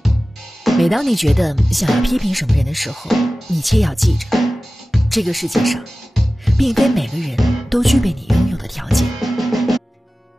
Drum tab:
CC |----------------|----------------|----------------|x---------x-----|
HH |x-o-x-oxx-o-x-ox|x-o-x-o-x-o-x-ox|x-o-x-oxx-o-x-ox|----------------|
CP |----x-------x---|----x-------x---|----x-------x---|----------------|
SD |----o-------o---|----o-------o---|----o-------o---|o--o--o---o-oooo|
BD |o-------o-o-----|o-------o-o-----|o-------o-o-----|o--o--o---o-----|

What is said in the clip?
：“每当你觉得想要批评什么人的时候，你切要记着，这个世界上，并非每个人都具备你拥有的条件。